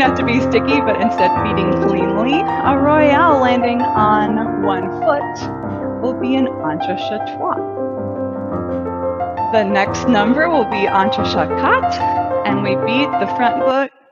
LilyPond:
\new Staff \with { instrumentName = "Upright piano" } { \time 4/4 \key f \major \tempo 4 = 90 << { r4. r16 a''16 r4. r16 bes''16 | r4. r16 a''16 r4. r16 bes''16 | r4. r16 g''8 r4. r16 | r4 r16 a''8 r4. bes''8 r16 |
r4 r16 a''8 r2 r16 | } \\ { f,16 c16 c'16 f'16 a'16 c''16 f''8 e,16 e16 c'16 g'16 bes'16 c''16 g''8 | f,16 c16 c'16 f'16 a'16 c''16 f''8 d,16 d16 bes16 f'16 bes'16 f'16 f''8 | c,16 g,16 c'16 e'16 g'16 c''16 e''8 e''16 g''16 e''16 g'16 c'16 g,16 c'16 g,16 | f,16 c'16 a'16 c''16 f''8 f''16 c''16 e,16 c'16 bes'16 c''16 g''8 g''16 c''16 |
f,16 c'16 a'16 c''16 f''8 f''16 c''16 c16 c'16 a'16 c''16 f''16 a''16 f''16 c''16 | } >> }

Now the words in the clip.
not to be sticky, but instead beating cleanly. A royale landing on one foot will be an entrechat trois. The next number will be entrechat quatre, and we beat the front foot